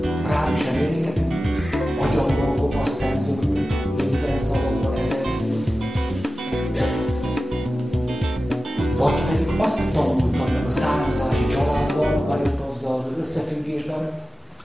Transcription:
<<
  \new Staff \with { instrumentName = "Tine electric piano" } { \time 4/4 \key g \major \tempo 4 = 106 << { r1 | r1 | r1 | r1 |
r1 | r4 <g' e''>16 <fis' d''>8 a'8 r4. r16 | } \\ { <g d' e' fis' b'>2. <a d' e' fis' b' c''>4 | <a d' fis' g' b'>2~ <a d' fis' g' b'>8 <a d' fis' g' b'>4. | <a c' e' fis' b'>2.~ <a c' e' fis' b'>8 <a c' e' fis' b'>8 | <a c' dis' fis' b'>2.~ <a c' dis' fis' b'>8 <g d' e' fis' b'>8~ |
<g d' e' fis' b'>2. <a d' e' fis' c''>4 | <a d' fis' g' b'>2 r2 | } >> }
  \new Staff \with { instrumentName = "Clean electric guitar" } { \time 4/4 \key g \major <g d' fis'>8 r16 <g d' g'>16 r16 <g d' g'>16 r8. <g d' fis'>16 <g d' fis'>16 r8 <a c' fis'>16 <a c' fis'>16 r16 | <a b fis'>8 r16 <a b g'>16 r16 <a b g'>16 r8. <a b fis'>16 <a b fis'>16 r8 <a b fis'>16 <a b fis'>16 r16 | <c' fis' b'>8 r16 <c' fis' c''>16 r16 <c' fis' c''>16 r8. <c' fis' b'>16 <c' fis' b'>16 r8 <c' fis' b'>16 <c' fis' b'>16 r16 | <c' dis' a'>8 r16 <c' dis' b'>16 r16 <c' dis' b'>16 r8. <c' dis' a'>16 <c' dis' a'>16 r8 <c' dis' a'>16 <g d' fis'>16 r16 |
<g d' fis'>8 r16 <g d' g'>16 r16 <g d' g'>16 r8. <g d' fis'>16 <g d' fis'>16 r8 <c' fis' a'>16 <c' fis' a'>16 r16 | <b fis' a'>8 r16 <b fis' b'>16 r16 <b fis' b'>16 r2 r8 | }
  \new Staff \with { instrumentName = "Fingered electric bass" } { \clef bass \time 4/4 \key g \major e,8 r16 e,16 r16 e,16 e8 e8 r16 e,16 d,8 fis,,8 | g,,8 r16 g,,16 r16 g,,16 g,8 g,8 r16 fis,16 g,16 r16 g,,16 gis,,16 | a,,8 r16 a,,16 r16 a,,16 a,8 a,8 r16 fis,16 r8 bes,,8 | b,,8 r16 b,,16 r16 b,,16 b,8 b,8 r16 b,,16 b,16 r16 e,16 dis,16 |
e,,8 r16 e,,16 r16 e,,16 e,8 e,8 r16 c,16 d,8 fis,,8 | g,,8 r16 g,,16 r16 g,,16 g,8 r2 | }
  \new DrumStaff \with { instrumentName = "Drums" } \drummode { \time 4/4 hh16 hh16 <hh bd>16 hh16 <hh sn>16 hh16 hh16 hh16 <hh bd>16 hh16 <hh bd>16 hh16 <hh sn>16 hh16 hh16 hh16 | <hh bd>16 hh16 <hh bd>16 hh16 <hh sn>16 hh16 hh16 hh16 <hh bd>16 <hh sn>16 <hh bd>16 hh16 <hh sn>16 <hh bd>16 hho16 hh16 | <hh bd>16 hh16 <hh bd>16 hh16 <hh sn>16 hh16 hh16 hh16 <hh bd>16 hh16 <hh bd>16 hh16 <hh sn>16 hh16 hho16 hh16 | <hh bd>16 hh16 <hh bd>16 hh16 <hh sn>16 hh16 hh16 hh16 <hh bd>16 hh16 <hh bd>16 hh16 <hh sn>16 hh16 <hho bd>16 hh16 |
hh16 hh16 <hh bd>16 hh16 <hh sn>16 hh16 hh16 hh16 <hh bd>16 hh16 <hh bd>16 hh16 <hh sn>16 hh16 hho16 hh16 | <hh bd>16 hh16 <hh bd>16 hh16 <hh sn>16 hh16 hh16 hh16 <bd sn>4 r4 | }
>>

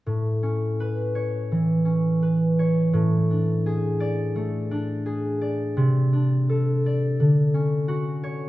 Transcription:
\new Staff \with { instrumentName = "Harp" } { \time 4/4 \key a \major \tempo 4 = 84 << { r4. cis''2~ cis''8~ | cis''4. d''2~ d''8~ | d''4. d''2 cis''8 | } \\ { a,8 cis'8 b'4 e8 cis'8 b'8 cis''8 | a,8 d'8 gis'4 a8 d'8 gis'8 d''8 | c8 d'8 a'4 d8 cis'8 fis'4 | } >> }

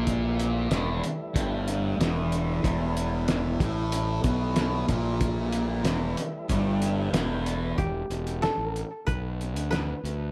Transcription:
<<
  \new Staff \with { instrumentName = "Koto" } { \time 4/4 \key e \minor \tempo 4 = 93 r1 | r1 | r1 | g'4 a'4 b'4 b'4 | }
  \new Staff \with { instrumentName = "Tonewheel organ" } { \clef bass \time 4/4 \key e \minor <e g a e'>1~ | <e g a e'>1~ | <e g a e'>1 | r1 | }
  \new Staff \with { instrumentName = "Distorted electric guitar" } { \clef bass \time 4/4 \key e \minor ais,4 e,8 r8 g,4 e,4 | e,4. a,4 b,4 ais,8~ | ais,4 e,8 r8 g,4 e,4 | r1 | }
  \new Staff \with { instrumentName = "Fingered electric bass" } { \clef bass \time 4/4 \key e \minor ais,,4 e,,8 r8 g,,4 e,,4 | e,,4. a,,4 b,,4 ais,,8~ | ais,,4 e,,8 r8 g,,4 e,,4 | e,,8 e,,8. a,,8 r16 b,,8. d,8. d,8 | }
  \new DrumStaff \with { instrumentName = "Drums" } \drummode { \time 4/4 <hh bd>8 hh8 <hh sn>8 hh8 <hh bd>8 hh8 <hh sn>8 hh8 | <hh bd>8 hh8 <hh sn>8 <hh bd>8 hh8 <hh bd>8 <hh sn>8 <hh bd>8 | <hh bd>8 hh8 <hh sn>8 hh8 <hh bd>8 hh8 <hh sn>8 hh8 | <hh bd>8 hh16 hh16 <hh sn>8 hh8 <hh bd>8 hh16 hh16 <hh sn>8 hh8 | }
>>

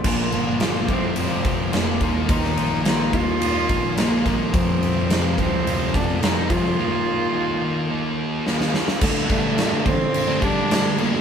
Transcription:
<<
  \new Staff \with { instrumentName = "Cello" } { \time 4/4 \key ees \lydian \tempo 4 = 107 bes4 r8 c'8 c'4 bes4 | ees'4 ees'8 f'4. bes4 | c'4. c'4 d'8 ees'8 f'8~ | f'2. r4 |
a8 a4 c'4 d'4 bes8 | }
  \new Staff \with { instrumentName = "Clean electric guitar" } { \time 4/4 \key ees \lydian <bes, f d' f'>8 <f d' f'>8 <bes, f a d' f'>8 <f a c' g'>8. <a c' g'>16 <f a c' g'>8 <f a c' g'>8 <ees bes ees' f'>16 <bes ees' f'>16 | <ees bes ees' f'>8 <ees bes ees' f'>8 <ees bes ees' f'>8 <ees bes ees' f'>8. <bes ees' f'>16 <ees bes ees' f'>8 <ees bes ees' f'>8 <ees bes ees' f'>16 <bes ees' f'>16 | r1 | r1 |
r1 | }
  \new Staff \with { instrumentName = "Distorted electric guitar" } { \clef bass \time 4/4 \key ees \lydian <bes, f bes>4 <bes, f bes>8 <f, c f>8 <f, c f>4 <f, c f>8 <ees bes ees'>8 | <ees bes ees'>4 <ees bes ees'>8 <ees bes ees'>8 <ees bes ees'>4 <ees bes ees'>8 <ees bes ees'>8 | <f, c f>4 <f, c f>8 <f, c f>8 <f, c f>4 <f, c f>8 <f, c f>8 | <ees bes ees'>4 <ees bes ees'>8 <ees bes ees'>8 <ees bes ees'>4 <ees bes ees'>8 <ees bes ees'>8 |
<d g a d'>8 <d g a d'>8 <d g a d'>16 <g a d'>8. r16 <g a d'>16 <d g a d'>8 <d g a d'>16 <g a d'>16 <d g a d'>16 <g a d'>16 | }
  \new Staff \with { instrumentName = "Picked electric bass" } { \clef bass \time 4/4 \key ees \lydian bes,,8 g,,4 f,,4 f,,4 ees,8 | ees,8 bes,,4 ees,4 bes,,4 bes,,8 | f,8 f,4 d,4 f,4 f8 | r1 |
d8 d4 d4 g4. | }
  \new DrumStaff \with { instrumentName = "Drums" } \drummode { \time 4/4 <cymc bd>8 cymr8 <cymr sn>8 <bd cymr>8 cymr8 <bd cymr>8 <cymr sn>8 <bd cymr>8 | <bd cymr>16 sn16 cymr8 <cymr sn>8 <bd cymr>8 cymr8 <bd cymr>8 <cymr sn>8 <bd cymr>8 | <bd cymr>8 cymr8 <cymr sn>8 <bd cymr>8 cymr8 <bd cymr>8 <cymr sn>8 <bd cymr>8 | r4 r4 r4 sn16 sn16 sn16 sn16 |
<cymc bd>8 <cymc bd>8 <cymc sn>8 <cymc bd>8 cymc8 <cymc bd>8 <cymc sn>8 cymc8 | }
>>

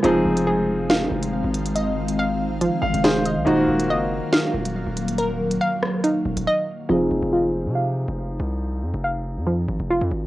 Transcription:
<<
  \new Staff \with { instrumentName = "Synth pluck" } { \time 4/4 \key f \phrygian \tempo 4 = 140 c''2 r2 | ees''2 r4 f''8 ees''8 | c''2 r2 | bes'1 |
r1 | r1 | }
  \new Staff \with { instrumentName = "Synth pluck" } { \time 4/4 \key f \phrygian f4 aes'4 f''2~ | f''4 f''4 f4 aes'4 | ees'4 ees''4 f''2~ | f''4 f''4 ees'4 ees''4 |
f4 f'4 f''2~ | f''4 f''4 f4 f'4 | }
  \new Staff \with { instrumentName = "Grand piano" } { \time 4/4 \key f \phrygian << { r1 | r2 r8 f''8 c''4 | r1 | r1 |
r1 | r1 | } \\ { <f c' ees' aes'>1~ | <f c' ees' aes'>1 | <ees bes f' ges'>1~ | <ees bes f' ges'>1 |
<f c' ees' aes'>1~ | <f c' ees' aes'>1 | } >> }
  \new Staff \with { instrumentName = "Ambient pad" } { \time 4/4 \key f \phrygian << { <ees f''>1~ | <ees f''>1~ | <ees f''>1~ | <ees f''>1 |
r1 | r1 | } \\ { <aes c'>1~ | <aes c'>1 | <ges bes>1~ | <ges bes>1 |
r1 | r1 | } >> }
  \new Staff \with { instrumentName = "808-style bass" } { \clef bass \time 4/4 \key f \phrygian f,,8 f,,2 f,,8. aes,,8.~ | aes,,2~ aes,,16 r16 aes,,16 f,,4 c,16 | ees,,8 ees,,8 ges,,8. r8. ees,,8. ees,,8.~ | ees,,4 r4. ees,,16 ees,,16 r4 |
f,,8 f,,16 f,,4 c4 f,,8. c,8~ | c,8 f,16 f,,4 f,8. aes,,16 f,,8 f,16 aes,,8 | }
  \new DrumStaff \with { instrumentName = "Drums" } \drummode { \time 4/4 hh8. hh16 r4 <hh sn>8. hh16 r8 hh16 hh16 | hh8. hh16 r4 hh8. hh16 <hh sn>8 hh8 | hh8. hh16 r4 <hh sn>8. hh16 r8 hh16 hh16 | hh8. hh16 r8 ss8 hh8. hh16 r4 |
r4 r4 r4 r4 | r4 r4 r4 r4 | }
>>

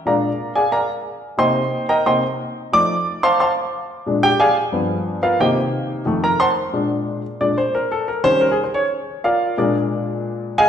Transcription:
<<
  \new Staff \with { instrumentName = "Grand piano" } { \time 4/4 \key bes \mixolydian \tempo 4 = 180 <bes' d'' f'' bes''>4. <aes' d'' f'' aes''>8 <bes' d'' f'' bes''>8 r4. | <c'' ees'' g'' c'''>4. <bes' ees'' g'' bes''>8 <c'' ees'' g'' c'''>8 r4. | <d'' d'''>4. <c'' f'' a'' c'''>8 <c'' f'' a'' c'''>8 r4. | r8 <g' g''>8 <aes' d'' f'' aes''>8 r2 <f' ais' b' f''>8 |
<g' c'' ees'' g''>8 r2 <bes' bes''>8 <c'' ges'' a'' c'''>8 r8 | r2 d''8 c''8 bes'8 a'8 | bes'8 c''8 \tuplet 3/2 { bes'8 aes'8 c''8 } des''8 r4 <f' bes' d'' f''>8~ | <f' bes' d'' f''>8 <d' aes' bes' d''>8 r2 r8 <aes' ees'' f'' aes''>8 | }
  \new Staff \with { instrumentName = "Grand piano" } { \clef bass \time 4/4 \key bes \mixolydian <bes, aes d'>8 r2. r8 | <c bes ees'>8 r4. <c bes ees'>8 r4. | <f a ees'>8 r2. r8 | <bes, aes d'>8 r4. <g, f b>4. r8 |
<c ees bes>2 <f, ees a>8 r4. | <bes, aes d'>4. r8 <bes, aes d'>8 r4. | r8 <ees g des'>8 r2. | r8 <bes, aes>2.~ <bes, aes>8 | }
>>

